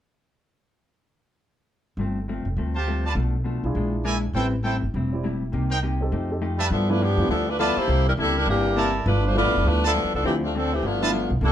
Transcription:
1.97 upright bass G1, hollow-body jazz guitar G2 F3 A3
2.01 hollow-body jazz guitar C4
2.28 hollow-body jazz guitar G2 F3 A3 C4
2.45 upright bass F1
2.57 upright bass D2, hollow-body jazz guitar G2 F3 A3 C4
2.75 trumpet section G4 C5 F5 A5
2.87 hollow-body jazz guitar G2 F3 A3 C4
3.05 trumpet section F4 B4 D5 A5
3.15 upright bass B1, hollow-body jazz guitar B2 F3 A3 D4
3.44 hollow-body jazz guitar B2 F3 A3 D4
3.64 upright bass B1, grand piano D4 E4 F4 G#4
3.75 upright bass A#1, hollow-body jazz guitar A#2 E3 G#3 D4
4.04 hollow-body jazz guitar A#2 E3 G#3 D4, trumpet section E4 A#4 D5 G#5
4.33 upright bass A1, hollow-body jazz guitar A2 G3 C4, grand piano C4 E4 G4 B4, trumpet section E4 A4 C5 G5
4.38 hollow-body jazz guitar E4
4.64 hollow-body jazz guitar A2 G3 C4 E4, trumpet section E4 A4 C5 G5
4.82 upright bass G1
4.94 upright bass E1, hollow-body jazz guitar A2 G3 C4 E4
5.13 grand piano C4 E4 G4 D5
5.24 hollow-body jazz guitar A2 G3 C4 E4
5.52 upright bass C2, hollow-body jazz guitar C3 A#3 D#4 G4
5.70 trumpet section D#4 A#4 C5 G5
5.83 hollow-body jazz guitar C3 A#3 D#4 G4
6.01 grand piano C4 D#4 G4 A4
6.12 upright bass F2, hollow-body jazz guitar F3 A3 D#4 G4
6.31 grand piano C4 D#4 G4 A4
6.42 hollow-body jazz guitar F3 A3 D#4 G4
6.58 trumpet section G3 F4 B4 E5 A5
6.70 upright bass G2, hollow-body jazz guitar G2 F3 B3 E4, saxophone section F3 B3 D4 A4
6.89 grand piano F3 A3 B3 D4 E4, saxophone section A3 D4 F4 B4
7.01 hollow-body jazz guitar G2 F3 B3 E4, saxophone section F3 B3 D4 G4
7.17 upright bass F#2, grand piano F3 A3 B3 D4 E4
7.28 upright bass D2, hollow-body jazz guitar G2 F3 B3 E4, saxophone section F3 B3 D4 A4
7.49 saxophone section A3 D4 F4 B4
7.59 hollow-body jazz guitar G2 F3 B3 E4, saxophone section B3 F4 A4 D5, trumpet section F4 B4 E5 A5
7.76 saxophone section A#3 E4 G4 C5, muted upright bass stroke
7.88 upright bass C2, hollow-body jazz guitar C3 A#3 E4 A4
8.07 saxophone section G3 D4 E4 A#4
8.17 upright bass C#2, hollow-body jazz guitar C3 A#3 E4 A4, saxophone section G3 D4 E4 A4
8.37 saxophone section G3 D4 E4 A#4
8.46 upright bass G1, hollow-body jazz guitar C3 A#3 E4 A4, saxophone section E3 A#3 D4 G4
8.76 hollow-body jazz guitar C3 A#3 E4 A4, trumpet section E4 A#4 D5 A5
9.06 upright bass G1, hollow-body jazz guitar G2 F3 B3 E4, saxophone section A3 D4 F4 B4
9.26 saxophone section A3 D4 F4 C5
9.35 hollow-body jazz guitar G2 F3 B3 E4, grand piano F3 A3 B3 D4 E4, saxophone section B3 F4 A4 D5
9.46 upright bass A1
9.55 upright bass F#1
9.65 upright bass D2, hollow-body jazz guitar G2 F3 B3 E4, saxophone section A3 D4 F4 B4
9.83 saxophone section F3 B3 D4 A4, trumpet section F4 B4 E5 A5
9.95 hollow-body jazz guitar G2 F3 B3 E4
10.04 upright bass E2
10.14 upright bass C#2, saxophone section F3 B3 D4 A4
10.23 upright bass D2, hollow-body jazz guitar D3 A3 C4 F4, saxophone section E3 A3 C4 G4, grand piano F3 A3 C4 D4 E4
10.44 saxophone section A3 C4 D4 F4
10.55 hollow-body jazz guitar D3 A3 C4 F4, saxophone section F3 C4 D4 A4
10.73 saxophone section E3 A3 C4 G4
10.82 upright bass G1, hollow-body jazz guitar G2 F3 B3, saxophone section A3 B3 D4 F4
10.87 hollow-body jazz guitar E4
11.01 grand piano F3 A3 B3 D4 E4, trumpet section F4 B4 E5 A5
11.13 hollow-body jazz guitar G2 F3 B3 E4
11.30 upright bass B1
11.41 upright bass C2, hollow-body jazz guitar C3 A#3 E4 A4, grand piano G3 A3 A#3 D4 E4, saxophone section G3 D4 E4 A4

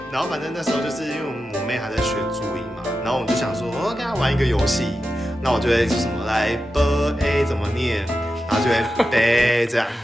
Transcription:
Already playing: upright bass A1, steel-string acoustic guitar C4 E4 A4, ambient pad G4 C5 E5 A5, grand piano C5
0.22 steel-string acoustic guitar G3 C4 E4 A4, upright piano A3 C4 G4, closed hi-hat
0.66 steel-string acoustic guitar A2 G3 C4 E4 A4, upright piano A3 C4 G4, grand piano E5, snare, closed hi-hat
1.09 steel-string acoustic guitar G3 C4 E4, upright piano A3 C4 G4, closed hi-hat
1.13 steel-string acoustic guitar A4
1.53 upright bass G1, upright piano A3 C4 G4, steel-string acoustic guitar C4 E4 A4, grand piano D5, closed hi-hat
1.97 upright bass A1, steel-string acoustic guitar A2 F3 C4 E4 A4, ambient pad F3, upright piano A3 E4 F4, grand piano C5, kick, closed hi-hat
2.40 upright piano A3 E4 F4, steel-string acoustic guitar C4 E4 A4, closed hi-hat
2.84 steel-string acoustic guitar F3 C4 E4 A4, upright piano A3 E4 F4, grand piano D5, closed hi-hat
3.28 steel-string acoustic guitar A2 F3 C4 E4 A4, upright piano A3 E4 F4, grand piano E5, snare, closed hi-hat
3.72 steel-string acoustic guitar F3 C4 E4 A4, upright piano A3 E4 F4, closed hi-hat
4.15 upright bass C2, upright piano A3 E4 F4, steel-string acoustic guitar C4 E4 A4, closed hi-hat
4.58 upright bass D2, steel-string acoustic guitar D3 C4 F4 A4, upright piano C4 D4 F4, ambient pad D5, grand piano D5, kick, closed hi-hat
5.02 upright piano C4 D4 F4, steel-string acoustic guitar C4 F4 A4, closed hi-hat
5.46 steel-string acoustic guitar D3 C4 F4 A4, upright piano C4 D4 F4, closed hi-hat
5.90 steel-string acoustic guitar D3 C4 F4 A4, upright piano C4 D4 F4, grand piano F5, snare, closed hi-hat
6.33 steel-string acoustic guitar D3 C4 A4, upright piano C4 D4 F4, closed hi-hat
6.76 upright bass D2, upright piano C4 D4 F4, steel-string acoustic guitar C4 F4 A4, grand piano D5, closed hi-hat
7.20 steel-string acoustic guitar E2 E3 G#3 B3 E4 G#4, upright bass E2, upright piano B3 E4 G#4, ambient pad G#4 B4 E5 B5, grand piano E5, kick, closed hi-hat
7.64 steel-string acoustic guitar G#3 B3 E4 G#4, upright piano B3 E4 G#4, closed hi-hat
8.07 steel-string acoustic guitar G#3 B3 E4 G#4, upright piano B3 E4 G#4, grand piano E5, closed hi-hat
8.51 steel-string acoustic guitar E2 E3 G#3 B3 E4 G#4, upright piano B3 E4 G#4, grand piano G#5, snare, closed hi-hat
8.95 steel-string acoustic guitar G#3 B3 E4 G#4, upright piano B3 E4 G#4, closed hi-hat
9.38 upright bass A1, steel-string acoustic guitar G#3 B3 E4 G#4, upright piano B3 E4 G#4, closed hi-hat

